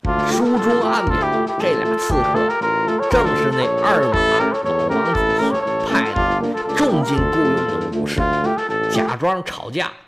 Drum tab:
SD |-ooooooo|-ooooooo|-oooo-oo|-ooooooo|
BD |o-------|o-------|o-------|o-------|

SD |-ooooooo|-ooooooo|-ooooo-o|-oooooo-|
BD |o-------|o-------|o-------|o-------|

SD |-ooooooo|
BD |o-------|